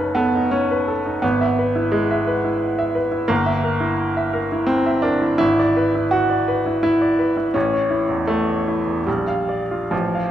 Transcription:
0.00 1.19 F#1 medium
0.00 0.16 C#4 medium
0.00 0.21 D#4 soft
0.00 0.16 A4 soft
0.00 0.71 B4 soft
0.15 0.51 B3 medium
0.15 0.44 A4 soft
0.35 0.91 D#4 soft
0.51 1.22 C#4 medium
0.71 0.99 B4 soft
0.88 1.16 A4 soft
1.06 1.23 D#4 soft
1.22 3.26 G#1 medium
1.22 1.93 B3 medium
1.41 1.69 E5 soft
1.59 1.86 B4 soft
1.76 2.31 E4 soft
1.92 2.95 G#3 medium
2.11 2.38 E5 soft
2.27 2.55 B4 soft
2.44 2.99 E4 soft
2.79 3.06 E5 soft
2.95 3.23 B4 soft
3.12 3.29 E4 soft
3.28 5.36 G1 medium
3.28 4.69 A#3 medium
3.46 3.74 E5 soft
3.64 3.92 A#4 soft
3.80 4.37 E4 soft
4.17 4.45 E5 soft
4.33 4.62 A#4 soft
4.52 5.09 E4 soft
4.67 5.03 C4 medium
4.86 5.15 E5 soft
5.02 5.39 D4 medium
5.02 5.32 A#4 soft
5.22 5.37 E4 soft
5.38 7.50 G#1 medium
5.38 5.94 E4 medium
5.59 5.88 D5 soft
5.77 6.05 B4 medium
5.95 6.51 E4 soft
6.11 6.83 F#4 medium
6.30 6.58 D5 soft
6.48 6.76 B4 soft
6.66 6.81 E4 soft
6.83 7.35 E4 medium
7.02 7.30 D5 soft
7.19 7.48 B4 soft
7.37 7.55 E4 soft
7.54 9.03 A1 medium
7.54 8.29 C#4 medium
7.73 8.03 C#5 soft
7.90 8.21 E4 soft
8.09 8.71 E2 soft
8.27 9.06 A3 medium
8.49 8.79 C#5 soft
8.68 8.99 E4 soft
8.87 9.07 E2 soft
9.06 9.89 A#1 soft
9.06 9.91 G3 medium
9.28 9.61 F5 soft
9.49 9.83 D5 soft
9.71 9.92 F4 soft
9.91 10.30 A1 soft
9.91 10.30 F3 medium
10.15 10.30 F5 soft

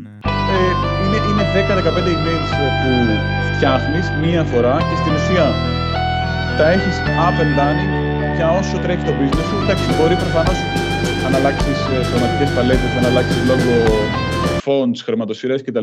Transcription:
0.24 2.49 G1 medium
0.24 7.02 D3 soft
0.24 4.75 E3 soft
0.24 1.68 G3 medium
0.24 7.02 B3 soft
0.24 2.50 D4 soft
0.24 4.76 G4 soft
0.24 0.82 E5 medium
0.28 0.56 B4 soft
0.53 1.09 D4 soft
0.53 0.84 C5 medium
0.82 1.39 E4 soft
0.82 1.11 C5 medium
0.82 1.39 D5 soft
1.10 1.95 D4 soft
1.10 1.40 B4 soft
1.39 2.24 E4 soft
1.39 1.96 D5 medium
1.39 2.52 E5 medium
1.68 2.52 G3 soft
1.96 2.80 D4 soft
1.96 2.23 B4 soft
2.24 3.09 E4 medium
2.24 2.53 B4 medium
2.52 4.76 G1 medium
2.52 3.93 G3 soft
2.52 4.77 E4 soft
2.52 3.09 E5 medium
2.52 4.19 G5 medium
2.81 3.37 D4 soft
3.09 3.65 E4 soft
3.09 3.38 C5 medium
3.37 4.22 D4 soft
3.37 3.66 B4 medium
3.66 4.49 E4 medium
3.66 4.23 D5 medium
3.94 4.80 G3 soft
4.22 4.80 D4 soft
4.22 4.50 B4 soft
4.51 4.80 E4 medium
4.51 4.80 B4 soft
4.79 7.02 E1 medium
4.79 6.21 E3 medium
4.79 7.04 E3 soft
4.79 7.04 F#4 soft
4.79 5.10 C5 medium
4.79 5.37 E5 medium
5.08 5.63 B3 soft
5.08 5.38 D5 medium
5.37 5.65 C5 medium
5.37 5.95 E5 medium
5.65 6.48 B3 soft
5.65 5.93 B4 soft
5.93 6.50 E5 medium
5.93 7.06 F#5 medium
6.22 7.07 F#3 soft
6.49 7.06 B3 soft
6.49 6.77 B4 soft
6.78 7.07 G4 soft
6.78 7.07 B4 medium
7.05 9.29 D2 medium
7.05 8.48 D3 medium
7.05 13.82 D3 soft
7.05 9.31 F#3 soft
7.05 9.30 A3 soft
7.05 9.31 A4 soft
7.05 7.64 D5 medium
7.05 8.73 A5 medium
7.35 7.90 D4 soft
7.62 8.18 F#4 soft
7.62 7.92 B4 medium
7.91 8.77 D4 soft
7.91 8.20 A4 soft
8.19 9.03 F#4 soft
8.19 8.77 D5 medium
8.48 9.33 A3 soft
8.76 9.62 D4 soft
8.76 9.04 B4 soft
9.05 9.33 F#4 soft
9.05 9.34 B4 medium
9.33 11.56 G1 medium
9.33 10.74 G3 medium
9.33 13.83 B3 soft
9.33 13.83 E4 soft
9.33 14.60 B4 soft
9.33 9.62 D5 medium
9.33 9.90 E5 medium
9.33 kick medium
9.33 snare medium
9.62 10.17 D4 soft
9.62 9.91 E5 medium
9.76 snare soft
9.89 10.47 E4 soft
9.89 10.18 C5 medium
9.89 10.42 F#5 medium
9.89 snare medium
10.17 11.03 D4 soft
10.17 10.46 B4 soft
10.17 snare soft
10.45 11.32 E4 medium
10.45 11.03 D5 medium
10.45 11.63 G5 medium
10.45 kick medium
10.45 snare medium
10.75 11.60 G3 soft
10.75 snare medium
10.90 snare soft
11.03 11.88 D4 soft
11.03 11.30 B4 soft
11.03 snare medium
11.18 snare soft
11.32 12.16 E4 medium
11.32 11.60 B4 medium
11.32 snare medium
11.60 13.83 G1 medium
11.60 13.01 G3 medium
11.60 11.87 D5 medium
11.60 12.17 E5 medium
11.60 kick medium
11.60 snare medium
11.87 12.44 D4 soft
11.87 12.17 E5 medium
12.02 snare soft
12.16 12.73 E4 medium
12.16 12.45 C5 medium
12.16 12.73 F#5 medium
12.16 snare medium
12.44 13.29 D4 soft
12.44 12.73 B4 soft
12.44 snare soft
12.72 13.57 E4 soft
12.72 13.29 D5 medium
12.72 13.90 G5 medium
12.72 kick medium
12.72 snare medium
13.02 13.87 G3 soft
13.02 snare medium
13.17 snare soft
13.30 13.87 D4 soft
13.30 13.57 B4 medium
13.30 snare medium
13.45 snare soft
13.58 13.87 E4 medium
13.58 13.87 B4 medium
13.58 snare medium
13.86 14.60 E1 medium
13.86 14.60 E3 medium
13.86 14.60 E3 soft
13.86 14.60 B3 soft
13.86 14.13 B4 medium
13.86 14.43 E5 medium
13.86 kick medium
13.86 snare medium
14.15 14.60 B3 soft
14.15 14.44 C5 medium
14.31 snare soft
14.43 14.60 C5 medium
14.43 14.60 D5 medium
14.43 snare medium

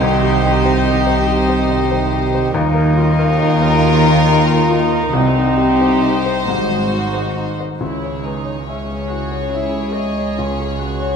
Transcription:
0.00 2.51 C2 medium
0.00 2.51 C2 loud
0.00 2.51 C3 medium
0.00 2.58 C3 medium
0.00 2.51 D#3 medium
0.00 0.40 G3 medium
0.00 0.20 D#4 medium
0.00 2.50 D#4 medium
0.00 2.51 D#4 medium
0.00 0.62 G4 medium
0.00 2.51 G4 medium
0.00 0.14 C5 medium
0.00 0.84 C5 medium
0.00 2.51 C5 medium
0.00 1.04 D#5 medium
0.00 2.51 D#5 medium
0.00 2.51 G5 medium
0.21 1.68 D#4 medium
0.21 0.56 G4 medium
0.41 1.90 G3 medium
0.41 0.77 D#4 medium
0.63 1.47 G4 medium
0.63 0.99 C5 medium
0.85 1.20 D#4 medium
1.05 1.41 C5 medium
1.05 3.60 D#5 medium
1.26 1.62 G4 medium
1.26 2.57 C5 medium
1.48 2.58 G4 medium
1.48 1.83 C5 medium
1.69 2.10 D#4 medium
1.69 2.04 D#4 medium
1.91 2.31 G3 medium
1.91 2.25 C5 medium
2.11 2.96 D#4 medium
2.11 2.46 G4 medium
2.32 2.57 G3 medium
2.32 2.55 C5 medium
2.53 5.09 D#2 loud
2.53 5.13 D#2 loud
2.53 5.13 D#3 loud
2.53 5.09 D#3 loud
2.53 5.17 D#3 medium
2.53 7.44 D#4 loud
2.53 7.57 D#4 loud
2.53 5.09 F4 loud
2.53 5.14 F4 loud
2.53 5.09 A#4 loud
2.53 4.80 D#5 medium
2.53 4.80 F5 loud
2.74 4.45 A#3 medium
2.74 3.09 A#4 medium
2.97 4.25 D#4 medium
2.97 3.31 F4 medium
3.19 4.03 F4 medium
3.19 3.53 A#4 medium
3.39 3.74 D#4 medium
3.39 3.82 A#4 medium
3.61 3.96 A#4 medium
3.61 6.22 D#5 medium
3.83 4.18 F4 medium
3.83 5.17 A#4 medium
4.05 5.17 F4 medium
4.05 4.40 A#4 medium
4.28 4.62 D#4 medium
4.47 4.89 A#3 medium
4.47 4.84 A#4 medium
4.68 5.55 D#4 medium
4.68 5.05 F4 medium
4.91 5.17 A#3 medium
4.91 5.14 A#4 medium
5.12 6.43 C2 medium
5.12 6.45 C2 medium
5.12 6.50 C3 medium
5.12 6.45 C3 loud
5.12 6.43 C3 loud
5.12 6.29 G3 medium
5.12 6.29 D#4 loud
5.12 6.43 G4 medium
5.12 7.56 C5 medium
5.12 7.44 C5 medium
5.12 6.48 G5 medium
5.35 6.51 G3 medium
5.35 5.72 C5 medium
5.56 6.90 D#4 medium
5.56 5.93 G4 medium
5.78 6.50 G4 medium
5.78 6.16 C5 medium
6.04 6.39 D#4 medium
6.23 6.48 C5 medium
6.23 7.57 D#5 medium
6.45 7.61 G#1 medium
6.45 7.83 G#2 medium
6.45 7.61 G#2 medium
6.45 7.77 G#2 medium
6.45 7.48 F#3 medium
6.45 7.46 C4 medium
6.45 7.56 F#4 medium
6.45 7.48 F#5 medium
6.68 7.84 D#3 medium
6.68 7.06 C5 medium
6.91 7.84 D#4 medium
6.91 7.29 F#4 medium
7.14 7.84 F#4 medium
7.14 7.50 C5 medium
7.36 7.72 D#4 medium
7.36 7.84 C5 medium
7.58 7.82 C5 medium
7.58 7.84 D#5 medium
7.80 10.32 C#2 medium
7.80 11.15 C#2 medium
7.80 10.36 C#3 medium
7.80 8.21 E4 medium
7.80 11.15 G#4 medium
7.80 11.15 C#5 medium
8.04 8.38 C#5 soft
8.23 10.77 G#3 soft
8.23 8.67 D#4 medium
8.23 8.46 B4 soft
8.46 8.79 C#5 medium
8.65 9.08 C#4 medium
8.65 11.15 E4 soft
8.65 9.02 E5 soft
8.90 9.23 C#5 soft
9.08 9.44 E4 soft
9.08 9.51 F#4 medium
9.08 9.93 G#4 medium
9.32 9.65 C#5 soft
9.52 9.94 E4 medium
9.52 11.15 C#5 soft
9.52 9.87 E5 medium
9.75 10.08 G#4 soft
9.94 11.15 G#4 soft
9.94 10.37 D#5 medium
9.94 10.30 E5 soft
10.17 10.50 C#5 medium
10.37 11.15 C#2 medium
10.37 11.15 C#3 medium
10.37 10.80 C#4 medium
10.60 10.92 G#4 soft
10.79 11.15 G#3 soft
10.79 11.15 F#4 medium
10.79 11.01 F#4 soft
11.01 11.15 C#5 medium

